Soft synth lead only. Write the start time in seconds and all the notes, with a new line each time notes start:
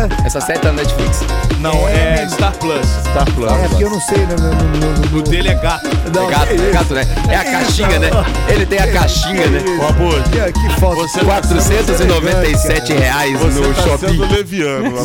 0.11 G#5
0.18 G#5
0.40 F#5
0.55 F#5
0.84 C#5
1.95 D#5
2.17 F#5
2.32 F#5
2.61 A#5
3.49 A#5
3.64 A#5
3.86 A#5
3.93 A#5
4.08 G#5
4.15 G#5
4.37 F5
4.52 F5
5.48 D#5
5.70 F#5
5.85 F#5
6.14 A#5
6.73 A#5
7.17 G#5
7.24 G#5
7.46 F#5
7.61 F#5
7.91 C#5
9.01 D#5
9.23 F#5
9.37 F#5
9.67 A#5
10.55 A#5
10.70 A#5
10.92 A#5
10.99 A#5
11.14 G#5
11.21 G#5
11.43 F5
11.58 F5
12.54 D#5
12.76 F#5
12.90 F#5
13.20 A#5
13.79 A#5
14.23 G#5
14.30 G#5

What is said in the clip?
treta. Essa série tá na Netflix? Não, É, é. Star Plus. Star Plus. É, porque eu não sei. No, no, no, no, O dele é gato. Não, é gato, que né? É isso? gato, né? É a Que caixinha, isso? né? Ele tem a Que- caixinha, que né? isso? Ó, Abud, Que, que falta. você tá 497 reais Você no tá shopping. sendo leviano, amor.